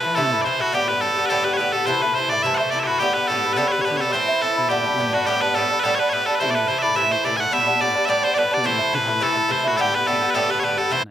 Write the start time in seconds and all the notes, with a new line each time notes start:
Already playing: B4
0.03 E3 A3 E4
0.15 C3 E3 A3 E4 A4
0.31 E3 A3 E4
0.41 C3 E3 C5 D5
0.46 A3 E4
0.60 E3 A3 E4 F#4
0.72 A2 D3 B3 G4
0.87 D3 B3 G4 B4
1.00 A2 D3 B3 G4 A4
1.16 D3 B3 G4
1.26 A2 A4 B4
1.31 D3 B3 G4
1.44 D3 B3 G4 B4
1.53 B4 C#5
1.58 A2 D3 B3 G4
1.73 D3 B3 G4 A4
1.86 C3 E3 A3 E4 C5
2.02 E3 A3 E4 B4
2.14 C3 E3 A3 C5
2.18 E4
2.30 A3 E4 D5
2.34 E3
2.43 C3 E3 A3 E4 E5
2.55 C5 F#5
2.59 E3 A3 E4
2.71 C3 E3 A3 D5
2.75 E4
2.79 E5
2.84 E4 F#4 G4
2.89 E3 A3
2.99 A2 D3 B3 G4
3.14 B3 G4 B4
3.18 D3
3.28 A2 D3 B3 G4 A4
3.44 D3 B3 G4
3.53 A2 D3 B4
3.57 B3 G4 A4
3.68 B4 C#5
3.72 D3 B3 G4
3.81 A2 B4 C#5
3.86 D3 B3 G4
3.97 G4 A4 C#5
4.01 D3 B3
4.12 A2 E3 C4 E4 C5
4.28 E3 C4 E4
4.41 A2 E3 C4 E4 A4
4.56 E3 C4 E4
4.69 G2 D3 B3 D4 G4
4.84 D3 B3 D4
4.98 G2 D3 B3 D4
5.13 D3 B3 D4 F#4
5.26 A2 G3 B3 D4 G4
5.41 G3 B3 D4 B4
5.55 A2 G3 B3 D4 A4
5.70 G3 B3 D4
5.80 A2 B4
5.84 G3 B3 D4 A4
5.95 D4 C#5
5.99 G3 B3 B4
6.09 A2 G3 B4 C#5
6.14 B3 D4
6.26 G3 B3 D4 A4
6.35 B4 C5
6.40 C3 E3 A3 E4
6.51 E4 D5
6.55 E3 A3 B4
6.68 C3 E3 A3 E4 C5
6.79 E4 D5 E5
6.84 E3 A3
6.95 C3 E3 A3 E4 E5
7.10 E3 A3 E4 C5
7.23 C3 E3 A3 E4 D5
7.37 A3 E4 F#5 G#5
7.41 E3
7.51 A2 G3 B3 D4 E5
7.66 G3 B3 D4
7.79 A2 G3 B3 D4 D5
7.94 G3 B3 D4
8.05 A2 G3 B3 D5 E5
8.10 D4
8.23 G3 B3 D4 C5
8.34 A2 G3 B3 B4 D5
8.38 D4
8.51 G3 B3 D4 D5
8.64 C3 E3 A3 E4 C5
8.79 E3 A3 E4
8.92 C3 E3 A3 E4 B4
9.07 E3 A3 E4
9.20 C3 E3 A3 E4 A4
9.35 E3 A3 E4
9.48 C3 E3 A3 E4 C5
9.63 E3 A3 E4
9.68 F#4
9.77 A2 D3 B3 G4 A4
9.81 G4
9.92 D3 B3 G4 B4
10.05 A2 D3 B3 G4 A4
10.20 D3 B3 G4
10.31 A2 B4
10.35 D3 B3 G4 A4
10.49 D3 B3 G4 B4
10.60 A2 D3 C#5
10.64 B3 G4 B4
10.77 D3 B3 G4 A4
10.90 C3 E3 A3 E4 C5